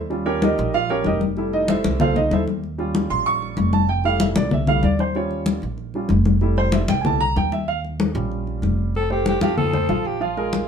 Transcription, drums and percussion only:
0.11 high conga soft
0.26 high conga soft
0.42 high conga loud
0.58 high conga soft
0.74 high conga soft
0.89 high conga soft
1.04 high conga medium
1.21 high conga medium
1.37 high conga soft
1.53 high conga soft
1.68 high conga loud
1.84 high conga loud
2.00 high conga soft
2.00 low conga loud
2.16 high conga soft
2.16 low conga medium
2.31 high conga medium
2.48 high conga medium
2.64 high conga soft
2.79 high conga soft
2.95 high conga loud
3.10 high conga soft
3.26 high conga soft
3.42 high conga soft
3.57 high conga medium
3.73 high conga medium
3.89 high conga soft
4.04 high conga soft
4.20 high conga loud
4.36 high conga loud
4.51 high conga soft
4.51 low conga medium
4.67 high conga soft
4.67 low conga medium
4.83 high conga medium
4.99 high conga medium
5.15 high conga soft
5.31 high conga soft
5.46 high conga loud
5.62 high conga soft
5.78 high conga soft
5.94 high conga soft
6.09 high conga medium
6.25 high conga medium
6.41 high conga soft
6.57 high conga soft
6.72 high conga loud
6.88 high conga loud
7.05 high conga soft
7.05 low conga loud
7.21 high conga soft
7.37 high conga medium
7.52 high conga medium
7.68 high conga soft
7.85 high conga soft
8.00 high conga loud
8.15 high conga soft
8.31 high conga soft
8.47 high conga soft
8.63 high conga medium
8.95 high conga soft
9.10 high conga soft
9.26 high conga loud
9.41 high conga medium
9.58 high conga soft
9.58 low conga medium
9.73 high conga soft
9.73 low conga medium
9.89 high conga medium
10.05 high conga soft
10.22 high conga soft
10.37 high conga soft
10.53 high conga medium

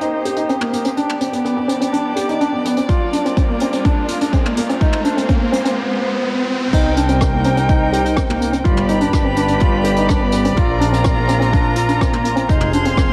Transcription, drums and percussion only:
0.01 closed hi-hat soft
0.25 closed hi-hat medium
0.36 closed hi-hat soft
0.49 closed hi-hat soft
0.61 mid tom medium
0.73 closed hi-hat medium
0.84 closed hi-hat medium
0.97 closed hi-hat soft
1.09 mid tom medium
1.21 closed hi-hat medium
1.33 closed hi-hat medium
1.45 closed hi-hat soft
1.69 closed hi-hat medium
1.81 closed hi-hat medium
1.93 closed hi-hat soft
2.16 closed hi-hat medium
2.29 closed hi-hat soft
2.41 closed hi-hat soft
2.65 closed hi-hat medium
2.77 closed hi-hat soft
2.89 kick loud
2.89 closed hi-hat soft
3.13 closed hi-hat medium
3.26 closed hi-hat medium
3.37 kick loud
3.37 closed hi-hat soft
3.60 closed hi-hat medium
3.72 closed hi-hat medium
3.85 kick loud
3.85 closed hi-hat medium
4.08 closed hi-hat medium
4.21 closed hi-hat medium
4.33 kick loud
4.33 closed hi-hat soft
4.46 mid tom medium
4.57 closed hi-hat medium
4.69 closed hi-hat soft
4.81 kick loud
4.81 closed hi-hat soft
4.93 mid tom medium
5.04 closed hi-hat medium
5.18 closed hi-hat medium
5.29 kick loud
5.29 closed hi-hat medium
5.53 closed hi-hat medium
5.65 closed hi-hat medium
6.73 kick loud
6.73 closed hi-hat soft
6.73 crash loud
6.97 closed hi-hat medium
7.08 closed hi-hat medium
7.21 kick loud
7.21 cross-stick medium
7.21 closed hi-hat soft
7.44 closed hi-hat medium
7.57 closed hi-hat medium
7.69 kick loud
7.69 closed hi-hat medium
7.93 closed hi-hat medium
8.05 closed hi-hat medium
8.16 kick medium
8.16 cross-stick loud
8.16 closed hi-hat soft
8.30 mid tom medium
8.41 closed hi-hat medium
8.53 closed hi-hat medium
8.65 kick loud
8.65 closed hi-hat soft
8.77 mid tom medium
8.88 closed hi-hat medium
9.01 closed hi-hat medium
9.13 kick loud
9.13 cross-stick medium
9.13 closed hi-hat medium
9.36 closed hi-hat medium
9.48 closed hi-hat medium
9.60 kick loud
9.60 closed hi-hat medium
9.84 closed hi-hat loud
9.96 closed hi-hat medium
10.09 kick loud
10.09 cross-stick medium
10.09 closed hi-hat soft
10.32 closed hi-hat medium
10.45 closed hi-hat medium
10.57 kick loud
10.57 closed hi-hat soft
10.81 closed hi-hat medium
10.93 closed hi-hat medium
11.04 kick loud
11.04 cross-stick loud
11.04 closed hi-hat soft
11.29 closed hi-hat medium
11.42 closed hi-hat medium
11.53 kick loud
11.53 closed hi-hat medium
11.76 closed hi-hat medium
11.88 closed hi-hat medium
12.01 kick loud
12.01 cross-stick medium
12.01 closed hi-hat soft
12.13 mid tom medium
12.25 closed hi-hat medium
12.36 closed hi-hat medium
12.49 kick loud
12.49 closed hi-hat medium
12.61 mid tom medium
12.73 closed hi-hat medium
12.85 closed hi-hat medium
12.97 kick loud
12.97 cross-stick medium
12.97 closed hi-hat soft

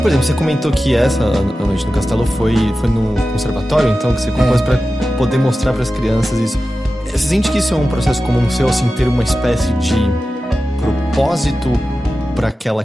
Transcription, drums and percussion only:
0.12 snare loud
0.12 clap medium
0.12 ride medium
0.43 ride medium
0.58 ride soft
0.73 kick loud
0.73 ride medium
0.89 ride soft
1.04 ride medium
1.20 ride soft
1.34 snare loud
1.34 clap loud
1.34 ride medium
1.65 kick medium
1.65 ride medium
1.80 ride soft
1.96 kick medium
1.96 ride medium
2.26 kick loud
2.26 ride medium
2.42 ride soft
2.56 snare loud
2.56 clap medium
2.56 ride medium
2.87 kick loud
2.87 snare soft
2.87 open hi-hat medium
2.87 ride medium
3.02 ride soft
3.18 kick loud
3.18 hi-hat pedal medium
3.18 ride medium
3.34 ride soft
3.49 ride medium
3.64 ride soft
3.79 snare loud
3.79 clap medium
3.79 ride medium
3.95 ride soft
4.10 kick medium
4.10 ride medium
4.26 ride soft
4.41 kick loud
4.41 ride medium
4.71 kick loud
4.71 ride medium
4.87 ride medium
5.01 snare loud
5.01 clap medium
5.01 ride medium
5.32 ride medium
5.48 ride soft
5.63 kick loud
5.63 ride medium
5.94 ride medium
6.09 ride soft
6.23 snare loud
6.23 clap medium
6.23 ride medium
6.39 ride soft
6.54 kick medium
6.54 ride medium
6.70 ride soft
6.85 kick medium
6.85 ride medium
7.15 kick loud
7.15 ride medium
7.31 ride soft
7.45 snare loud
7.45 clap medium
7.45 ride medium
7.76 ride medium
7.91 ride soft
8.07 kick loud
8.07 ride medium
8.38 ride medium
8.53 ride soft
8.68 snare loud
8.68 clap medium
8.68 ride medium
8.99 kick medium
8.99 ride medium
9.14 ride soft
9.30 kick medium
9.30 ride medium
9.45 ride soft
9.60 kick loud
9.60 ride medium
9.76 ride soft
9.91 snare loud
9.91 clap medium
9.91 ride medium
10.22 snare soft
10.22 ride medium
10.37 ride soft
10.52 kick loud
10.52 ride medium
10.83 ride medium
10.98 ride soft
11.13 snare loud
11.13 clap medium
11.13 ride medium
11.28 ride soft
11.44 kick medium
11.44 ride medium
11.60 ride soft
11.74 kick loud
11.74 ride medium
11.90 ride soft
12.05 kick loud
12.05 ride medium
12.21 ride soft
12.35 snare medium

